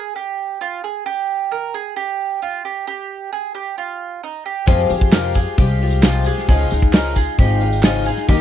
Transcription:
Already playing: mandolin G#4
0.16 mandolin G4
0.61 mandolin F4
0.84 mandolin G#4
1.06 mandolin G4
1.51 mandolin A#4
1.74 mandolin G#4
1.96 mandolin G4
2.42 mandolin F4
2.65 mandolin G4
2.87 mandolin G4
3.32 mandolin G#4
3.55 mandolin G4
3.78 mandolin F4
4.23 mandolin D#4
4.46 mandolin G4
4.66 twelve-string acoustic guitar F2 C3 F3 G#3 F4 G4, upright bass F2, mandolin G#4, kick, open hi-hat
4.89 upright bass F2, twelve-string acoustic guitar F3 G#3 F4 G4, open hi-hat, tambourine
5.01 kick
5.11 twelve-string acoustic guitar F2 C3 F3 G#3 F4 G4, mandolin A#4, snare, clap, open hi-hat, tambourine
5.24 tambourine
5.34 twelve-string acoustic guitar F3 G#3 F4 G4, mandolin G#4, kick, open hi-hat, tambourine
5.57 upright bass C2, twelve-string acoustic guitar F3 G#3 F4 G4, mandolin G4, kick, open hi-hat, tambourine
5.81 twelve-string acoustic guitar F3 G#3 F4 G4, open hi-hat
5.90 tambourine
6.02 twelve-string acoustic guitar F2 C3 F3 G#3 F4 G4, mandolin F4, snare, clap, open hi-hat, tambourine
6.14 tambourine
6.24 twelve-string acoustic guitar F3 G#3 F4 G4, mandolin G#4, open hi-hat, tambourine
6.36 snare, tambourine
6.48 upright bass C#2, twelve-string acoustic guitar C#3 F3 G#3 D#4 F4, mandolin G#4, kick, open hi-hat
6.70 upright bass C#2, twelve-string acoustic guitar G#3 D#4 F4, open hi-hat, tambourine
6.82 kick
6.93 twelve-string acoustic guitar C#3 F3 G#3 D#4 F4, mandolin A#4, snare, clap, open hi-hat, tambourine
7.04 tambourine
7.16 twelve-string acoustic guitar G#3 D#4 F4, mandolin G#4, kick, open hi-hat, tambourine
7.38 upright bass G#1, twelve-string acoustic guitar F3 G#3 D#4 F4, mandolin G4, kick, open hi-hat, tambourine
7.61 twelve-string acoustic guitar G#3 D#4 F4, open hi-hat
7.72 tambourine
7.83 twelve-string acoustic guitar C#3 F3 G#3 D#4 F4, mandolin F4, snare, clap, open hi-hat, tambourine
7.95 tambourine
8.05 twelve-string acoustic guitar G#3 D#4 F4, mandolin G#4, open hi-hat, tambourine
8.17 snare
8.28 upright bass D#2, twelve-string acoustic guitar D#3 A#3 D#4 G4, mandolin G4, kick, open hi-hat

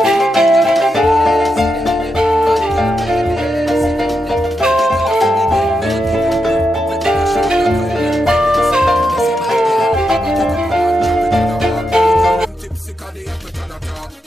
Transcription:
Already playing: nylon-string guitar C3
0.03 nylon-string guitar E4, charango E4 C5 E5 G5, pan flute G4, quena G5
0.19 charango E4 C5 G5
0.34 nylon-string guitar G3, charango E4 G4 C5 E5 G5, pan flute E4, quena E5
0.64 charango E4 C5 E5 G5, nylon-string guitar E4, pan flute E4, quena E5
0.80 charango E4 C5 G5, pan flute G4, quena G5
0.94 nylon-string guitar D3, charango A4 D5 F5, pan flute A4, quena A5
1.25 nylon-string guitar F4, charango A4 D5 F5
1.40 charango D5 F5
1.56 nylon-string guitar A3, charango A4 D5 F5
1.85 nylon-string guitar F4, charango A4 D5 F5
2.00 charango D5 F5
2.15 nylon-string guitar D3, charango A4 D5 F5, pan flute A4, quena A5
2.47 nylon-string guitar D4 F4 A4, charango A4 D5 F5
2.61 pan flute G4, charango D5 F5, quena A5
2.67 quena G5
2.77 nylon-string guitar A2, charango A4 D5 F5
3.06 nylon-string guitar D4 F4 A4, pan flute F4, charango A4 D5 F5, quena F5
3.23 charango D5 F5
3.36 nylon-string guitar A#2, pan flute D4, charango A#4 D5 F5, quena D5
3.67 nylon-string guitar D4 F4 A#4, charango A#4 D5 F5
3.83 charango D5 F5
3.99 nylon-string guitar F2, charango A#4 D5 F5
4.28 nylon-string guitar D4 F4 A#4, charango A#4 D5 F5
4.45 charango D5 F5
4.59 nylon-string guitar C3, charango E4 G4 C5 E5 G5, quena D6
4.63 pan flute C5, quena C6
4.89 nylon-string guitar C4 E4 G4, charango E4 C5 E5 G5
5.00 pan flute C5, quena C6
5.05 charango E4 C5 G5, quena A5
5.09 pan flute A4
5.20 nylon-string guitar G2, charango E4 G4 C5 E5 G5
5.50 nylon-string guitar C4 E4 G4, charango E4 C5 E5 G5, pan flute G4, quena G5
5.67 charango E4 C5 G5
5.82 nylon-string guitar A2, charango E4 A4 C#5 E5 A5, pan flute E4, quena E5
6.12 nylon-string guitar C#4 E4 A4, charango E4 A4 E5 A5
6.30 charango E4 A4 A5
6.43 nylon-string guitar E2, charango E4 A4 C#5 E5 A5
6.74 nylon-string guitar C#4 E4 A4, charango E4 A4 E5 A5
6.89 charango E4 A4 A5
7.04 nylon-string guitar D3, pan flute G4, charango A4 D5 F5, quena G5
7.34 nylon-string guitar D4 F4 A4, charango A4 D5 F5
7.50 pan flute F4, charango D5 F5, quena F5
7.65 nylon-string guitar A2, charango A4 D5 F5
7.88 pan flute F4, quena F5
7.94 nylon-string guitar D4 F4 A4, pan flute D4, charango A4 D5 F5, quena D5
8.10 charango D5 F5
8.26 nylon-string guitar A#2, charango A#4 D5 F5, pan flute D5, quena D6
8.56 nylon-string guitar D4 F4 A#4, charango A#4 D5 F5
8.72 pan flute C5, charango D5 F5, quena C6
8.86 nylon-string guitar F2, charango A#4 D5 F5
9.11 pan flute C5, quena C6
9.17 nylon-string guitar D4 F4 A#4, charango A#4 D5 F5, pan flute A#4, quena A#5
9.33 charango D5 F5
9.48 nylon-string guitar C3, charango E4 G4 C5 E5 G5, pan flute A4, quena A#5
9.59 quena A5
9.78 nylon-string guitar C4 E4 G4, charango E4 C5 E5 G5
9.93 charango E4 C5 G5, pan flute G4, quena G5
10.08 nylon-string guitar G2, charango E4 G4 C5 E5 G5, pan flute E4, quena E5
10.25 pan flute D4, quena D5
10.38 nylon-string guitar C4 E4 G4, charango E4 C5 E5 G5
10.53 charango E4 C5 G5, pan flute E4
10.58 quena E5
10.69 nylon-string guitar D3, charango A4 D5 F5, quena F5
10.73 pan flute F4
11.00 nylon-string guitar D4 F4 A4, charango A4 D5 F5
11.16 charango D5 F5
11.31 nylon-string guitar A2, charango A4 D5 F5
11.60 nylon-string guitar D4 F4 A4, pan flute F4, charango A4 D5 F5, quena F5
11.77 charango D5 F5
11.92 nylon-string guitar F3, charango A4 C5 F5, pan flute A4, quena A5
12.23 charango A4 C5 F5
12.38 pan flute A4, charango C5 F5, quena A5

